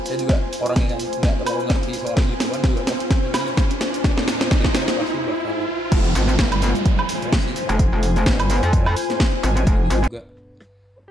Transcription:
Already playing: ambient pad F4 C5 G#5, riser
0.06 open hi-hat, cabasa
0.19 closed hi-hat, cabasa
0.29 kick, snare, closed hi-hat, cabasa
0.53 open hi-hat, cabasa
0.66 closed hi-hat, cabasa
0.76 kick, snare, closed hi-hat, cabasa
0.89 closed hi-hat
0.99 open hi-hat, cabasa
1.13 closed hi-hat, cabasa
1.23 kick, snare, closed hi-hat, cabasa
1.47 open hi-hat, cabasa, high woodblock
1.60 cabasa
1.70 kick, snare, closed hi-hat, cabasa
1.83 closed hi-hat
1.93 open hi-hat, cabasa
2.07 closed hi-hat, cabasa
2.17 kick, snare, closed hi-hat, cabasa
2.40 snare, open hi-hat, cabasa
2.54 closed hi-hat, cabasa
2.64 kick, snare, closed hi-hat, cabasa
2.77 closed hi-hat
2.87 snare, open hi-hat, cabasa
3.00 closed hi-hat, cabasa
3.11 kick, snare, closed hi-hat, cabasa
3.34 snare, open hi-hat, cabasa, high woodblock
3.47 cabasa
3.57 kick, snare, closed hi-hat, cabasa
3.71 closed hi-hat
3.81 snare, open hi-hat, cabasa
3.94 closed hi-hat, cabasa
4.04 kick, snare, closed hi-hat, cabasa
4.18 snare
4.28 snare, open hi-hat, cabasa
4.41 snare, closed hi-hat, cabasa
4.51 kick, snare, closed hi-hat, cabasa
4.64 kick, snare, closed hi-hat
4.75 snare, open hi-hat, cabasa
4.88 snare, closed hi-hat, cabasa
5.92 wobble bass F1, ambient pad F4, kick, closed hi-hat, crash, downlifter, cabasa
6.15 wobble bass G#1, open hi-hat, cabasa
6.29 closed hi-hat, cabasa
6.34 ambient pad G#5
6.39 wobble bass G1, kick, snare, closed hi-hat, cabasa
6.52 closed hi-hat, high woodblock
6.57 ambient pad C5
6.62 open hi-hat, cabasa
6.75 closed hi-hat, cabasa
6.86 kick, closed hi-hat, cabasa
6.99 high woodblock
7.09 open hi-hat, cabasa
7.22 closed hi-hat, cabasa
7.32 kick, snare, closed hi-hat, cabasa
7.56 open hi-hat, cabasa
7.69 wobble bass F1, closed hi-hat, cabasa
7.79 kick, closed hi-hat, cabasa
7.93 wobble bass F1
8.03 open hi-hat, cabasa
8.16 closed hi-hat, cabasa
8.26 wobble bass G1, kick, snare, closed hi-hat, cabasa
8.40 closed hi-hat, high woodblock
8.50 open hi-hat, cabasa
8.63 wobble bass F2, closed hi-hat, cabasa
8.73 kick, closed hi-hat, cabasa
8.86 high woodblock
8.97 open hi-hat, cabasa
9.10 snare, closed hi-hat, cabasa
9.20 kick, snare, closed hi-hat, cabasa
9.43 wobble bass G#1, open hi-hat, cabasa
9.57 closed hi-hat, cabasa
9.67 wobble bass F1, kick, closed hi-hat, cabasa
9.90 wobble bass G#1, open hi-hat, cabasa
10.04 closed hi-hat, cabasa

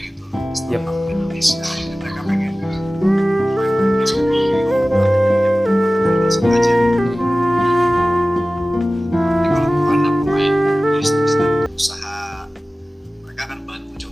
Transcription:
0.33 nylon-string guitar C3 E4
0.72 nylon-string guitar E3
1.11 nylon-string guitar G3
1.49 nylon-string guitar E4
1.87 nylon-string guitar D4
2.26 nylon-string guitar G3
2.62 nylon-string guitar E3
3.00 nylon-string guitar G3, flute G4
3.38 nylon-string guitar C3 E4
3.57 flute A4
3.78 nylon-string guitar G3
4.14 nylon-string guitar D4, flute A#4
4.53 nylon-string guitar E4
4.71 flute C5
4.89 nylon-string guitar G2, flute C5
5.30 nylon-string guitar E4
5.66 nylon-string guitar G3, flute A4
6.05 nylon-string guitar E3
6.42 nylon-string guitar A#2 F3 A#3 C4 F4, flute A#4
6.80 nylon-string guitar A#3
6.98 flute G4
7.17 nylon-string guitar C4, flute F4
7.58 nylon-string guitar F4
7.96 nylon-string guitar F2
8.36 nylon-string guitar F4
8.73 nylon-string guitar A#3
9.10 nylon-string guitar F3, flute E4
9.50 nylon-string guitar D3 F4
9.68 flute F4
9.89 nylon-string guitar D4
10.25 nylon-string guitar F4, flute G4
10.65 nylon-string guitar F4
10.83 flute A4
11.02 nylon-string guitar A2, flute A4
11.39 nylon-string guitar F4

